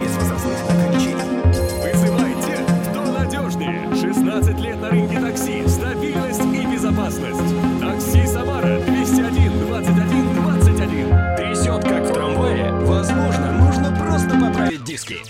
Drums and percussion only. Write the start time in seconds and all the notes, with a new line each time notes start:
0.07 cabasa
0.20 cabasa
0.45 high conga
0.57 cabasa
0.70 cabasa
1.07 cabasa
1.19 cabasa
1.32 high conga
1.56 cabasa
1.69 cabasa
1.81 cabasa
2.06 cabasa
2.18 high conga, cabasa
2.56 cabasa
2.68 cabasa
3.05 high conga, cabasa